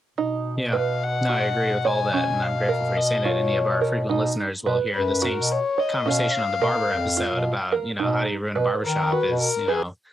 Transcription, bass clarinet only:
0.18 B2
2.14 B2
4.09 B2
4.66 B2
4.94 F#2
5.36 B2
6.05 B2
6.61 B2
6.88 F2
7.30 B2
8.00 B2
8.56 B2
8.84 D#3
9.25 B2

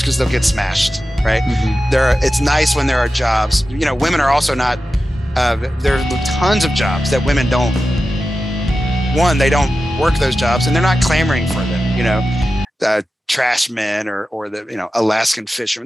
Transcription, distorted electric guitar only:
5.87 C#2 G#2 C#3
7.28 B2 F#3 B3
7.98 G#2 D#3 G#3
8.68 B2 F#3 B3
9.61 E2 B2 E3
10.09 G2 D3
10.32 C#2 G#2
10.55 B2 F#3 B3
11.02 E2 B2 E3
11.49 B2 F#3 B3
12.42 G2 D3 G3

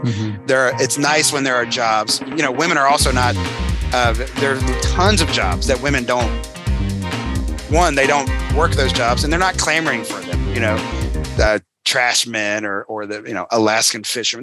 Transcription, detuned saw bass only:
3.00 C2
3.13 G2
3.36 F2
3.58 C2
3.81 D#2
3.91 C2
4.04 C2
4.83 C2
4.96 G2
5.19 F2
5.42 C2
5.64 D#2
5.87 C2
6.67 C2
6.79 G2
7.02 F2
7.25 C2
7.48 D#2
7.58 C2
7.71 C2
8.50 C2
8.62 G2
8.85 F2
9.07 C2
9.30 D#2
9.53 C2
10.33 C2
10.46 G2
10.69 F2
10.91 C2
11.14 D#2
11.25 C2
11.37 C2

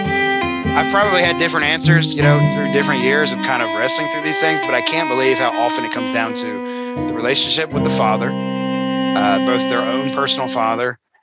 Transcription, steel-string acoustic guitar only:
0.05 F3 C4
0.43 C4
0.65 A3 C4
1.02 C4
1.24 C3
1.62 C4
1.84 D#3
2.19 D3
2.42 C3 G3
6.96 C#3 D#4 F4 B4
7.44 F4
7.71 C3 G3
7.76 E4 G4 A#4

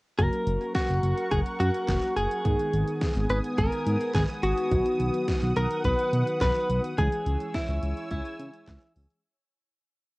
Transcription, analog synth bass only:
0.19 F#1
0.47 F#1
0.89 F#1
1.03 F#1
1.32 F#1
1.60 F#2
1.88 F#1
2.17 F#1
2.45 G#1
2.73 G#1
3.16 G#1
3.30 G#1
3.58 G#1
3.86 G#2
4.15 G#1
4.43 G#1
4.71 B1
5.00 B1
5.42 B1
5.56 B1
5.85 B1
6.13 B2
6.41 B1
6.69 B1
6.98 C#2
7.26 C#2
7.69 C#2
7.83 C#2
8.11 C#2
8.39 C#3
8.67 C#2
8.96 C#2

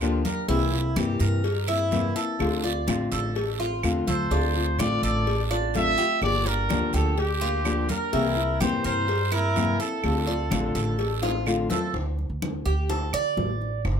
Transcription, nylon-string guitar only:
0.00 D3 F3 A#3 D4 G4
0.25 A#3 D4 G4
0.48 C3 E3 A#3 C4 E4
0.72 A#3 C4 E4
0.96 C3 E3 A#3 C4 E4
1.45 muted nylon-string guitar stroke
1.68 A#3 C4 E4
1.91 C3 E3 A#3 C4 E4
2.16 A#3 C4 E4
2.39 D3 A3 C4 F4
2.63 A3 C4 F4
2.87 D3 A3 C4 F4
3.36 muted nylon-string guitar stroke
3.59 A3 C4 F4
3.83 D3 A3 C4 F4
4.07 A3 C4 F4
4.31 D3 A3 C4 F4
4.55 A3 C4 F4
4.79 D3 A3 C4 F4
5.26 muted nylon-string guitar stroke
5.50 A3 C4 F4
5.74 D3 A3 C4 F4
5.98 A3 C4 F4
6.22 D3 F3 A#3 D4 G4
6.45 A#3 D4 G4
6.69 D3 F3 A#3 D4 G4
7.17 muted nylon-string guitar stroke
7.41 A#3 D4 G4
7.64 D3 F3 A#3 D4 G4
7.89 A#3 D4 G4
8.12 C3 E3 A#3 C4 E4
8.36 A#3 E4
8.60 C3 E3 A#3 C4 E4
9.08 muted nylon-string guitar stroke
9.32 A#3 C4 E4
9.55 C3 E3 A#3 C4 E4
9.80 A#3 C4 E4
10.03 D3 A3 C4 F4
10.26 A3 C4 F4
10.50 D3 A3 C4 F4
10.98 muted nylon-string guitar stroke
11.22 A3 C4 F4
11.46 D3 A3 C4 F4
11.70 A3 C4 F4

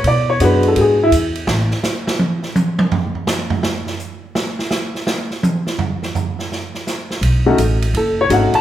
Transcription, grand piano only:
0.07 D5
0.30 C#5
0.41 G#3 B3 D4 F#4 B4
0.68 A4
0.77 G4 G#4
1.03 E4
7.46 A3 C#4 D#4 F#4
7.97 A4
8.21 C#5
8.30 A3 C#4 D#4 F#4 F#5
8.55 A5

